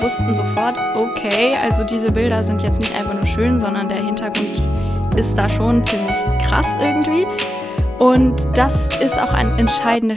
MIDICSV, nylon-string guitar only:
0, 0, Header, 1, 2, 480
1, 0, Start_track
1, 0, Tempo, 759494
1, 1318, Time_signature, 4, 2, 24, 8
1, 6292, End_track
2, 0, Start_track
2, 0, Title_t, "Nylon-string guitar"
2, 0, Program_c, 0, 24
2, 0, Note_on_c, 0, 52, 79
2, 0, Note_on_c, 0, 56, 65
2, 0, Note_on_c, 0, 63, 60
2, 8, Note_on_c, 0, 66, 64
2, 110, Note_off_c, 0, 63, 0
2, 117, Note_on_c, 0, 63, 60
2, 245, Note_off_c, 0, 66, 0
2, 247, Note_on_c, 0, 66, 64
2, 355, Note_off_c, 0, 52, 0
2, 358, Note_on_c, 0, 52, 75
2, 484, Note_off_c, 0, 56, 0
2, 486, Note_on_c, 0, 56, 59
2, 595, Note_off_c, 0, 66, 0
2, 597, Note_on_c, 0, 66, 66
2, 720, Note_off_c, 0, 63, 0
2, 728, Note_on_c, 0, 63, 62
2, 836, Note_off_c, 0, 56, 0
2, 838, Note_on_c, 0, 56, 67
2, 966, Note_off_c, 0, 66, 0
2, 968, Note_on_c, 0, 66, 61
2, 1078, Note_off_c, 0, 63, 0
2, 1205, Note_off_c, 0, 66, 0
2, 1208, Note_on_c, 0, 66, 69
2, 1316, Note_off_c, 0, 52, 0
2, 1318, Note_on_c, 0, 54, 84
2, 1446, Note_off_c, 0, 56, 0
2, 1448, Note_on_c, 0, 57, 57
2, 1556, Note_off_c, 0, 66, 0
2, 1559, Note_on_c, 0, 68, 67
2, 1688, Note_on_c, 0, 64, 58
2, 1791, Note_off_c, 0, 57, 0
2, 1799, Note_on_c, 0, 57, 61
2, 1926, Note_off_c, 0, 68, 0
2, 1928, Note_on_c, 0, 68, 67
2, 2032, Note_off_c, 0, 64, 0
2, 2039, Note_on_c, 0, 64, 58
2, 2166, Note_off_c, 0, 68, 0
2, 2169, Note_on_c, 0, 68, 64
2, 2277, Note_off_c, 0, 54, 0
2, 2279, Note_on_c, 0, 54, 80
2, 2401, Note_off_c, 0, 57, 0
2, 2409, Note_on_c, 0, 57, 58
2, 2516, Note_off_c, 0, 68, 0
2, 2518, Note_on_c, 0, 68, 64
2, 2641, Note_off_c, 0, 64, 0
2, 2649, Note_on_c, 0, 64, 60
2, 2752, Note_off_c, 0, 57, 0
2, 2760, Note_on_c, 0, 57, 65
2, 2888, Note_off_c, 0, 68, 0
2, 2890, Note_on_c, 0, 68, 64
2, 2992, Note_off_c, 0, 64, 0
2, 2999, Note_on_c, 0, 64, 62
2, 3127, Note_off_c, 0, 68, 0
2, 3129, Note_on_c, 0, 68, 67
2, 3239, Note_on_c, 0, 44, 82
2, 3290, Note_off_c, 0, 64, 0
2, 3291, Note_off_c, 0, 57, 0
2, 3367, Note_off_c, 0, 54, 0
2, 3369, Note_on_c, 0, 54, 55
2, 3388, Note_off_c, 0, 68, 0
2, 3479, Note_on_c, 0, 63, 66
2, 3610, Note_on_c, 0, 59, 63
2, 3712, Note_off_c, 0, 54, 0
2, 3719, Note_on_c, 0, 54, 64
2, 3847, Note_off_c, 0, 63, 0
2, 3850, Note_on_c, 0, 63, 62
2, 3958, Note_off_c, 0, 59, 0
2, 3960, Note_on_c, 0, 59, 58
2, 4089, Note_off_c, 0, 63, 0
2, 4091, Note_on_c, 0, 63, 66
2, 4193, Note_off_c, 0, 44, 0
2, 4200, Note_on_c, 0, 44, 74
2, 4322, Note_off_c, 0, 54, 0
2, 4330, Note_on_c, 0, 54, 60
2, 4438, Note_off_c, 0, 63, 0
2, 4440, Note_on_c, 0, 63, 66
2, 4568, Note_off_c, 0, 59, 0
2, 4571, Note_on_c, 0, 59, 62
2, 4674, Note_off_c, 0, 54, 0
2, 4682, Note_on_c, 0, 54, 64
2, 4808, Note_off_c, 0, 63, 0
2, 4811, Note_on_c, 0, 63, 65
2, 4919, Note_off_c, 0, 59, 0
2, 4922, Note_on_c, 0, 59, 63
2, 5047, Note_off_c, 0, 63, 0
2, 5050, Note_on_c, 0, 63, 71
2, 5159, Note_on_c, 0, 49, 83
2, 5211, Note_off_c, 0, 44, 0
2, 5212, Note_off_c, 0, 54, 0
2, 5288, Note_on_c, 0, 52, 55
2, 5307, Note_off_c, 0, 63, 0
2, 5399, Note_on_c, 0, 63, 64
2, 5526, Note_off_c, 0, 59, 0
2, 5528, Note_on_c, 0, 59, 64
2, 5637, Note_off_c, 0, 52, 0
2, 5639, Note_on_c, 0, 52, 65
2, 5765, Note_off_c, 0, 63, 0
2, 5768, Note_on_c, 0, 63, 64
2, 5875, Note_off_c, 0, 59, 0
2, 5878, Note_on_c, 0, 59, 58
2, 6005, Note_off_c, 0, 63, 0
2, 6008, Note_on_c, 0, 63, 64
2, 6109, Note_off_c, 0, 49, 0
2, 6117, Note_on_c, 0, 49, 75
2, 6245, Note_off_c, 0, 52, 0
2, 6247, Note_on_c, 0, 52, 58
2, 6292, Note_off_c, 0, 49, 0
2, 6292, Note_off_c, 0, 52, 0
2, 6292, Note_off_c, 0, 59, 0
2, 6292, Note_off_c, 0, 63, 0
2, 6292, End_track
0, 0, End_of_file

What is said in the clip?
wussten sofort, okay, also diese Bilder sind jetzt nicht einfach nur schön, sondern der Hintergrund ist da schon ziemlich krass irgendwie. Und das ist auch ein entscheidender